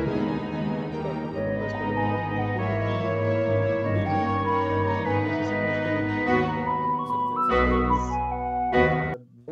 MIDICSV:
0, 0, Header, 1, 12, 480
1, 0, Start_track
1, 0, Key_signature, 5, "minor"
1, 0, Tempo, 425532
1, 73, Time_signature, 3, 2, 24, 8
1, 1993, Tempo, 413508
1, 4393, Tempo, 408441
1, 10628, End_track
2, 0, Start_track
2, 0, Title_t, "Flute"
2, 0, Program_c, 0, 73
2, 1517, Note_on_c, 0, 73, 60
2, 1761, Note_on_c, 0, 75, 51
2, 1778, Note_off_c, 0, 73, 0
2, 1972, Note_on_c, 0, 82, 69
2, 1989, Note_off_c, 0, 75, 0
2, 2229, Note_on_c, 0, 80, 53
2, 2246, Note_off_c, 0, 82, 0
2, 2711, Note_on_c, 0, 78, 52
2, 2729, Note_off_c, 0, 80, 0
2, 2952, Note_off_c, 0, 78, 0
2, 2958, Note_on_c, 0, 76, 60
2, 3194, Note_on_c, 0, 75, 49
2, 3212, Note_off_c, 0, 76, 0
2, 3422, Note_off_c, 0, 75, 0
2, 3429, Note_on_c, 0, 73, 60
2, 4371, Note_off_c, 0, 73, 0
2, 4400, Note_on_c, 0, 75, 60
2, 4655, Note_on_c, 0, 79, 53
2, 4673, Note_off_c, 0, 75, 0
2, 4883, Note_off_c, 0, 79, 0
2, 4891, Note_on_c, 0, 85, 68
2, 5117, Note_off_c, 0, 85, 0
2, 5125, Note_on_c, 0, 83, 64
2, 5581, Note_off_c, 0, 83, 0
2, 5603, Note_on_c, 0, 82, 64
2, 5836, Note_on_c, 0, 80, 70
2, 5854, Note_off_c, 0, 82, 0
2, 6066, Note_off_c, 0, 80, 0
2, 6084, Note_on_c, 0, 76, 59
2, 6322, Note_on_c, 0, 75, 63
2, 6339, Note_off_c, 0, 76, 0
2, 6918, Note_off_c, 0, 75, 0
2, 7241, Note_on_c, 0, 78, 70
2, 7486, Note_off_c, 0, 78, 0
2, 7492, Note_on_c, 0, 82, 69
2, 7721, Note_on_c, 0, 83, 74
2, 7739, Note_off_c, 0, 82, 0
2, 8101, Note_on_c, 0, 85, 64
2, 8118, Note_off_c, 0, 83, 0
2, 8227, Note_on_c, 0, 83, 70
2, 8245, Note_off_c, 0, 85, 0
2, 8539, Note_on_c, 0, 88, 77
2, 8557, Note_off_c, 0, 83, 0
2, 8706, Note_on_c, 0, 87, 73
2, 8723, Note_off_c, 0, 88, 0
2, 8942, Note_off_c, 0, 87, 0
2, 8947, Note_on_c, 0, 85, 71
2, 9017, Note_off_c, 0, 85, 0
2, 9167, Note_on_c, 0, 83, 86
2, 9237, Note_off_c, 0, 83, 0
2, 9411, Note_on_c, 0, 80, 70
2, 9658, Note_on_c, 0, 78, 71
2, 9675, Note_off_c, 0, 80, 0
2, 10146, Note_on_c, 0, 75, 70
2, 10164, Note_off_c, 0, 78, 0
2, 10379, Note_on_c, 0, 78, 64
2, 10397, Note_off_c, 0, 75, 0
2, 10628, Note_off_c, 0, 78, 0
2, 10628, End_track
3, 0, Start_track
3, 0, Title_t, "Violin section"
3, 0, Program_c, 1, 48
3, 68, Note_on_c, 1, 80, 37
3, 182, Note_off_c, 1, 80, 0
3, 186, Note_on_c, 1, 83, 30
3, 310, Note_off_c, 1, 83, 0
3, 312, Note_on_c, 1, 80, 35
3, 427, Note_on_c, 1, 83, 30
3, 434, Note_off_c, 1, 80, 0
3, 552, Note_off_c, 1, 83, 0
3, 554, Note_on_c, 1, 80, 29
3, 661, Note_on_c, 1, 83, 26
3, 667, Note_off_c, 1, 80, 0
3, 782, Note_on_c, 1, 80, 29
3, 788, Note_off_c, 1, 83, 0
3, 897, Note_on_c, 1, 83, 29
3, 908, Note_off_c, 1, 80, 0
3, 1017, Note_on_c, 1, 79, 34
3, 1025, Note_off_c, 1, 83, 0
3, 1134, Note_on_c, 1, 82, 30
3, 1136, Note_off_c, 1, 79, 0
3, 1264, Note_off_c, 1, 82, 0
3, 1271, Note_on_c, 1, 79, 31
3, 1384, Note_on_c, 1, 82, 29
3, 1394, Note_off_c, 1, 79, 0
3, 1510, Note_off_c, 1, 82, 0
3, 1748, Note_on_c, 1, 71, 35
3, 2216, Note_off_c, 1, 71, 0
3, 2230, Note_on_c, 1, 71, 29
3, 2687, Note_off_c, 1, 71, 0
3, 2701, Note_on_c, 1, 71, 31
3, 2942, Note_off_c, 1, 71, 0
3, 2946, Note_on_c, 1, 73, 37
3, 3185, Note_off_c, 1, 73, 0
3, 3198, Note_on_c, 1, 73, 37
3, 3652, Note_off_c, 1, 73, 0
3, 3666, Note_on_c, 1, 73, 34
3, 4131, Note_off_c, 1, 73, 0
3, 4145, Note_on_c, 1, 73, 33
3, 4384, Note_off_c, 1, 73, 0
3, 4637, Note_on_c, 1, 73, 40
3, 5102, Note_off_c, 1, 73, 0
3, 5116, Note_on_c, 1, 73, 34
3, 5564, Note_off_c, 1, 73, 0
3, 5578, Note_on_c, 1, 73, 41
3, 5811, Note_on_c, 1, 71, 41
3, 5812, Note_off_c, 1, 73, 0
3, 6032, Note_off_c, 1, 71, 0
3, 6047, Note_on_c, 1, 71, 41
3, 6516, Note_off_c, 1, 71, 0
3, 6530, Note_on_c, 1, 71, 44
3, 6986, Note_off_c, 1, 71, 0
3, 7000, Note_on_c, 1, 71, 47
3, 7222, Note_off_c, 1, 71, 0
3, 7237, Note_on_c, 1, 71, 54
3, 7467, Note_off_c, 1, 71, 0
3, 8708, Note_on_c, 1, 71, 59
3, 8926, Note_off_c, 1, 71, 0
3, 10146, Note_on_c, 1, 71, 53
3, 10372, Note_off_c, 1, 71, 0
3, 10628, End_track
4, 0, Start_track
4, 0, Title_t, "Oboe"
4, 0, Program_c, 2, 68
4, 1509, Note_on_c, 2, 75, 35
4, 2902, Note_off_c, 2, 75, 0
4, 2942, Note_on_c, 2, 73, 40
4, 3419, Note_off_c, 2, 73, 0
4, 3437, Note_on_c, 2, 73, 41
4, 4375, Note_off_c, 2, 73, 0
4, 4399, Note_on_c, 2, 73, 39
4, 4862, Note_off_c, 2, 73, 0
4, 4869, Note_on_c, 2, 73, 37
4, 5820, Note_on_c, 2, 71, 41
4, 5838, Note_off_c, 2, 73, 0
4, 6286, Note_off_c, 2, 71, 0
4, 6293, Note_on_c, 2, 71, 48
4, 7232, Note_off_c, 2, 71, 0
4, 7265, Note_on_c, 2, 71, 50
4, 7428, Note_off_c, 2, 71, 0
4, 8716, Note_on_c, 2, 71, 52
4, 8877, Note_off_c, 2, 71, 0
4, 10143, Note_on_c, 2, 71, 53
4, 10313, Note_off_c, 2, 71, 0
4, 10628, End_track
5, 0, Start_track
5, 0, Title_t, "Clarinet"
5, 0, Program_c, 3, 71
5, 71, Note_on_c, 3, 68, 53
5, 1014, Note_off_c, 3, 68, 0
5, 1520, Note_on_c, 3, 63, 44
5, 2908, Note_off_c, 3, 63, 0
5, 2952, Note_on_c, 3, 64, 37
5, 3424, Note_off_c, 3, 64, 0
5, 3438, Note_on_c, 3, 64, 38
5, 4375, Note_off_c, 3, 64, 0
5, 4392, Note_on_c, 3, 63, 39
5, 4863, Note_off_c, 3, 63, 0
5, 4876, Note_on_c, 3, 63, 43
5, 5803, Note_off_c, 3, 63, 0
5, 5831, Note_on_c, 3, 63, 50
5, 6293, Note_off_c, 3, 63, 0
5, 6300, Note_on_c, 3, 63, 47
5, 7235, Note_off_c, 3, 63, 0
5, 7266, Note_on_c, 3, 66, 52
5, 7429, Note_off_c, 3, 66, 0
5, 8711, Note_on_c, 3, 66, 54
5, 8873, Note_off_c, 3, 66, 0
5, 10139, Note_on_c, 3, 66, 57
5, 10311, Note_off_c, 3, 66, 0
5, 10628, End_track
6, 0, Start_track
6, 0, Title_t, "Violin section"
6, 0, Program_c, 4, 48
6, 84, Note_on_c, 4, 63, 41
6, 1256, Note_off_c, 4, 63, 0
6, 1751, Note_on_c, 4, 63, 35
6, 2216, Note_off_c, 4, 63, 0
6, 2230, Note_on_c, 4, 63, 29
6, 2690, Note_off_c, 4, 63, 0
6, 2704, Note_on_c, 4, 63, 35
6, 2943, Note_off_c, 4, 63, 0
6, 2960, Note_on_c, 4, 64, 33
6, 3167, Note_off_c, 4, 64, 0
6, 3181, Note_on_c, 4, 64, 33
6, 3657, Note_off_c, 4, 64, 0
6, 3673, Note_on_c, 4, 64, 33
6, 4130, Note_off_c, 4, 64, 0
6, 4143, Note_on_c, 4, 64, 38
6, 4383, Note_off_c, 4, 64, 0
6, 4649, Note_on_c, 4, 63, 34
6, 5111, Note_off_c, 4, 63, 0
6, 5125, Note_on_c, 4, 63, 40
6, 5581, Note_off_c, 4, 63, 0
6, 5615, Note_on_c, 4, 63, 39
6, 5824, Note_off_c, 4, 63, 0
6, 5838, Note_on_c, 4, 63, 41
6, 6058, Note_off_c, 4, 63, 0
6, 6072, Note_on_c, 4, 63, 42
6, 6525, Note_off_c, 4, 63, 0
6, 6540, Note_on_c, 4, 63, 40
6, 6991, Note_off_c, 4, 63, 0
6, 7005, Note_on_c, 4, 63, 45
6, 7244, Note_off_c, 4, 63, 0
6, 7248, Note_on_c, 4, 66, 51
6, 7473, Note_off_c, 4, 66, 0
6, 8690, Note_on_c, 4, 66, 54
6, 8917, Note_off_c, 4, 66, 0
6, 10149, Note_on_c, 4, 66, 54
6, 10373, Note_off_c, 4, 66, 0
6, 10628, End_track
7, 0, Start_track
7, 0, Title_t, "Bassoon"
7, 0, Program_c, 5, 70
7, 1521, Note_on_c, 5, 59, 45
7, 2908, Note_off_c, 5, 59, 0
7, 2949, Note_on_c, 5, 58, 39
7, 3422, Note_off_c, 5, 58, 0
7, 3429, Note_on_c, 5, 58, 41
7, 4370, Note_off_c, 5, 58, 0
7, 4384, Note_on_c, 5, 58, 41
7, 4853, Note_off_c, 5, 58, 0
7, 4861, Note_on_c, 5, 58, 45
7, 5795, Note_off_c, 5, 58, 0
7, 5815, Note_on_c, 5, 59, 48
7, 6285, Note_off_c, 5, 59, 0
7, 6295, Note_on_c, 5, 59, 51
7, 7233, Note_off_c, 5, 59, 0
7, 7246, Note_on_c, 5, 59, 48
7, 7416, Note_off_c, 5, 59, 0
7, 8710, Note_on_c, 5, 59, 59
7, 8873, Note_off_c, 5, 59, 0
7, 10149, Note_on_c, 5, 59, 53
7, 10317, Note_off_c, 5, 59, 0
7, 10628, End_track
8, 0, Start_track
8, 0, Title_t, "Viola section"
8, 0, Program_c, 6, 48
8, 88, Note_on_c, 6, 63, 38
8, 89, Note_on_c, 6, 59, 36
8, 183, Note_off_c, 6, 59, 0
8, 193, Note_off_c, 6, 63, 0
8, 195, Note_on_c, 6, 56, 28
8, 197, Note_on_c, 6, 59, 32
8, 306, Note_off_c, 6, 59, 0
8, 315, Note_off_c, 6, 56, 0
8, 317, Note_on_c, 6, 63, 33
8, 320, Note_on_c, 6, 59, 33
8, 425, Note_off_c, 6, 59, 0
8, 436, Note_off_c, 6, 63, 0
8, 439, Note_on_c, 6, 59, 31
8, 442, Note_on_c, 6, 56, 30
8, 549, Note_off_c, 6, 59, 0
8, 559, Note_off_c, 6, 56, 0
8, 562, Note_on_c, 6, 59, 31
8, 562, Note_on_c, 6, 63, 34
8, 671, Note_off_c, 6, 59, 0
8, 671, Note_off_c, 6, 63, 0
8, 685, Note_on_c, 6, 59, 27
8, 687, Note_on_c, 6, 56, 29
8, 789, Note_off_c, 6, 59, 0
8, 802, Note_off_c, 6, 56, 0
8, 803, Note_on_c, 6, 59, 26
8, 805, Note_on_c, 6, 63, 28
8, 899, Note_off_c, 6, 59, 0
8, 913, Note_on_c, 6, 59, 29
8, 915, Note_on_c, 6, 56, 31
8, 920, Note_off_c, 6, 63, 0
8, 1026, Note_on_c, 6, 58, 35
8, 1033, Note_off_c, 6, 59, 0
8, 1034, Note_off_c, 6, 56, 0
8, 1036, Note_on_c, 6, 63, 33
8, 1141, Note_off_c, 6, 58, 0
8, 1146, Note_off_c, 6, 63, 0
8, 1148, Note_on_c, 6, 67, 29
8, 1155, Note_on_c, 6, 55, 33
8, 1272, Note_off_c, 6, 67, 0
8, 1275, Note_off_c, 6, 55, 0
8, 1275, Note_on_c, 6, 58, 26
8, 1277, Note_on_c, 6, 63, 25
8, 1396, Note_off_c, 6, 58, 0
8, 1397, Note_off_c, 6, 63, 0
8, 1404, Note_on_c, 6, 67, 33
8, 1410, Note_on_c, 6, 55, 28
8, 1521, Note_off_c, 6, 67, 0
8, 1523, Note_off_c, 6, 55, 0
8, 1760, Note_on_c, 6, 56, 36
8, 2222, Note_off_c, 6, 56, 0
8, 2236, Note_on_c, 6, 56, 31
8, 2700, Note_off_c, 6, 56, 0
8, 2714, Note_on_c, 6, 56, 34
8, 2949, Note_off_c, 6, 56, 0
8, 2962, Note_on_c, 6, 58, 35
8, 3189, Note_off_c, 6, 58, 0
8, 3203, Note_on_c, 6, 58, 33
8, 3668, Note_off_c, 6, 58, 0
8, 3681, Note_on_c, 6, 58, 29
8, 4141, Note_off_c, 6, 58, 0
8, 4155, Note_on_c, 6, 58, 34
8, 4389, Note_off_c, 6, 58, 0
8, 4650, Note_on_c, 6, 58, 41
8, 5097, Note_off_c, 6, 58, 0
8, 5111, Note_on_c, 6, 58, 34
8, 5574, Note_off_c, 6, 58, 0
8, 5587, Note_on_c, 6, 58, 36
8, 5817, Note_off_c, 6, 58, 0
8, 5836, Note_on_c, 6, 59, 44
8, 6044, Note_off_c, 6, 59, 0
8, 6058, Note_on_c, 6, 59, 43
8, 6526, Note_off_c, 6, 59, 0
8, 6539, Note_on_c, 6, 59, 39
8, 7005, Note_off_c, 6, 59, 0
8, 7027, Note_on_c, 6, 59, 35
8, 7245, Note_off_c, 6, 59, 0
8, 7259, Note_on_c, 6, 59, 52
8, 7479, Note_off_c, 6, 59, 0
8, 8699, Note_on_c, 6, 59, 61
8, 8922, Note_off_c, 6, 59, 0
8, 10148, Note_on_c, 6, 59, 55
8, 10373, Note_off_c, 6, 59, 0
8, 10628, End_track
9, 0, Start_track
9, 0, Title_t, "French horn section"
9, 0, Program_c, 7, 60
9, 81, Note_on_c, 7, 56, 39
9, 83, Note_on_c, 7, 59, 38
9, 1019, Note_off_c, 7, 56, 0
9, 1020, Note_off_c, 7, 59, 0
9, 1038, Note_on_c, 7, 58, 39
9, 1046, Note_on_c, 7, 55, 35
9, 1145, Note_off_c, 7, 58, 0
9, 1281, Note_off_c, 7, 55, 0
9, 1522, Note_on_c, 7, 51, 34
9, 1523, Note_on_c, 7, 59, 39
9, 2909, Note_off_c, 7, 51, 0
9, 2909, Note_off_c, 7, 59, 0
9, 2968, Note_on_c, 7, 58, 37
9, 2973, Note_on_c, 7, 52, 37
9, 4371, Note_off_c, 7, 58, 0
9, 4374, Note_off_c, 7, 52, 0
9, 4395, Note_on_c, 7, 61, 39
9, 4408, Note_on_c, 7, 51, 42
9, 5792, Note_off_c, 7, 61, 0
9, 5823, Note_on_c, 7, 59, 46
9, 7214, Note_off_c, 7, 51, 0
9, 7226, Note_off_c, 7, 59, 0
9, 7240, Note_on_c, 7, 54, 51
9, 7246, Note_on_c, 7, 59, 59
9, 10092, Note_off_c, 7, 54, 0
9, 10095, Note_off_c, 7, 59, 0
9, 10136, Note_on_c, 7, 59, 64
9, 10143, Note_on_c, 7, 54, 54
9, 10628, Note_off_c, 7, 54, 0
9, 10628, Note_off_c, 7, 59, 0
9, 10628, End_track
10, 0, Start_track
10, 0, Title_t, "Timpani"
10, 0, Program_c, 8, 47
10, 70, Note_on_c, 8, 51, 55
10, 750, Note_off_c, 8, 51, 0
10, 10628, End_track
11, 0, Start_track
11, 0, Title_t, "Cello section"
11, 0, Program_c, 10, 48
11, 82, Note_on_c, 10, 39, 36
11, 504, Note_off_c, 10, 39, 0
11, 570, Note_on_c, 10, 39, 44
11, 985, Note_off_c, 10, 39, 0
11, 1054, Note_on_c, 10, 39, 39
11, 1469, Note_off_c, 10, 39, 0
11, 1530, Note_on_c, 10, 44, 36
11, 1945, Note_off_c, 10, 44, 0
11, 1991, Note_on_c, 10, 44, 41
11, 2415, Note_off_c, 10, 44, 0
11, 2467, Note_on_c, 10, 44, 44
11, 2893, Note_off_c, 10, 44, 0
11, 2954, Note_on_c, 10, 44, 45
11, 3378, Note_off_c, 10, 44, 0
11, 3431, Note_on_c, 10, 44, 43
11, 3854, Note_off_c, 10, 44, 0
11, 3910, Note_on_c, 10, 44, 41
11, 4334, Note_off_c, 10, 44, 0
11, 4393, Note_on_c, 10, 43, 40
11, 4816, Note_off_c, 10, 43, 0
11, 4873, Note_on_c, 10, 43, 44
11, 5294, Note_off_c, 10, 43, 0
11, 5345, Note_on_c, 10, 43, 46
11, 5761, Note_off_c, 10, 43, 0
11, 5831, Note_on_c, 10, 44, 47
11, 6247, Note_off_c, 10, 44, 0
11, 6309, Note_on_c, 10, 44, 55
11, 6724, Note_off_c, 10, 44, 0
11, 6772, Note_on_c, 10, 44, 49
11, 7195, Note_off_c, 10, 44, 0
11, 7259, Note_on_c, 10, 39, 53
11, 7655, Note_off_c, 10, 39, 0
11, 8701, Note_on_c, 10, 47, 56
11, 9100, Note_off_c, 10, 47, 0
11, 10150, Note_on_c, 10, 39, 50
11, 10554, Note_off_c, 10, 39, 0
11, 10628, End_track
12, 0, Start_track
12, 0, Title_t, "Double bass section"
12, 0, Program_c, 11, 48
12, 84, Note_on_c, 11, 39, 44
12, 504, Note_off_c, 11, 39, 0
12, 562, Note_on_c, 11, 39, 37
12, 982, Note_off_c, 11, 39, 0
12, 1032, Note_on_c, 11, 39, 43
12, 1458, Note_off_c, 11, 39, 0
12, 1521, Note_on_c, 11, 32, 43
12, 1940, Note_off_c, 11, 32, 0
12, 1987, Note_on_c, 11, 32, 42
12, 2413, Note_off_c, 11, 32, 0
12, 2468, Note_on_c, 11, 32, 40
12, 2893, Note_off_c, 11, 32, 0
12, 2936, Note_on_c, 11, 32, 47
12, 3369, Note_off_c, 11, 32, 0
12, 3429, Note_on_c, 11, 32, 40
12, 3853, Note_off_c, 11, 32, 0
12, 3917, Note_on_c, 11, 32, 43
12, 4338, Note_off_c, 11, 32, 0
12, 4394, Note_on_c, 11, 31, 48
12, 4816, Note_off_c, 11, 31, 0
12, 4868, Note_on_c, 11, 31, 46
12, 5292, Note_off_c, 11, 31, 0
12, 5344, Note_on_c, 11, 31, 48
12, 5761, Note_off_c, 11, 31, 0
12, 5813, Note_on_c, 11, 32, 52
12, 6237, Note_off_c, 11, 32, 0
12, 6288, Note_on_c, 11, 32, 50
12, 6713, Note_off_c, 11, 32, 0
12, 6764, Note_on_c, 11, 32, 55
12, 7191, Note_off_c, 11, 32, 0
12, 7251, Note_on_c, 11, 39, 56
12, 7651, Note_off_c, 11, 39, 0
12, 8688, Note_on_c, 11, 35, 68
12, 9093, Note_off_c, 11, 35, 0
12, 10139, Note_on_c, 11, 39, 62
12, 10548, Note_off_c, 11, 39, 0
12, 10628, End_track
0, 0, End_of_file